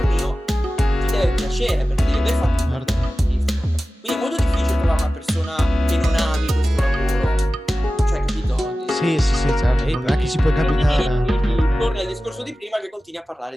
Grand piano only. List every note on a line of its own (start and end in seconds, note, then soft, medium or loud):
0.03 0.20 A#3 medium
0.03 0.20 C#4 medium
0.03 0.20 F#4 medium
0.78 1.20 A#3 medium
0.78 1.20 C#4 medium
0.78 1.20 F#4 loud
1.23 1.40 A#3 medium
1.23 1.40 C#4 medium
1.23 1.40 F#4 medium
1.98 2.40 B3 loud
1.98 2.40 C#4 medium
1.98 2.40 E4 loud
2.43 2.60 B3 medium
2.43 2.60 C#4 medium
2.43 2.60 E4 medium
2.88 3.05 B3 medium
2.88 3.05 C#4 medium
2.88 3.05 E4 medium
4.08 4.25 B3 medium
4.08 4.25 C#4 medium
4.08 4.25 E4 medium
4.38 4.80 B3 medium
4.38 4.80 C#4 medium
4.38 4.80 E4 loud
4.83 5.00 B3 medium
4.83 5.00 C#4 medium
4.83 5.00 E4 medium
5.58 6.00 B3 medium
5.58 6.00 C#4 medium
5.58 6.00 E4 loud
6.04 6.20 B3 medium
6.04 6.20 C#4 medium
6.04 6.21 E4 medium
6.79 7.20 A#3 loud
6.79 7.20 C#4 medium
6.79 7.20 F#4 loud
7.23 7.40 A#3 medium
7.23 7.40 C#4 medium
7.23 7.40 F#4 medium
7.68 7.85 A#3 medium
7.68 7.85 C#4 medium
7.68 7.85 F#4 medium
8.88 9.05 A#3 medium
8.88 9.05 C#4 medium
8.88 9.05 F#4 medium
9.18 9.60 A#3 loud
9.18 9.60 C#4 medium
9.18 9.60 F#4 loud
9.64 9.80 A#3 medium
9.64 9.80 C#4 medium
9.64 9.81 F#4 medium
10.39 10.80 A#3 loud
10.39 10.80 C#4 medium
10.39 10.80 F#4 loud
10.84 11.00 A#3 medium
10.84 11.00 C#4 medium
10.84 11.01 F#4 medium
11.58 11.81 A#3 medium
11.58 11.81 C#4 medium
11.58 11.81 F#4 loud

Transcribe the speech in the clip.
il mio ti deve piacere perché devi aver fatto un certo. percorso artistico. Quindi è molto difficile trovare una persona che non ami questo lavoro. Cioè, capito? Sì, eh, sì, sì, certo. Ehi, non è che si può capitare. E, torni al discorso di prima che continui a parlare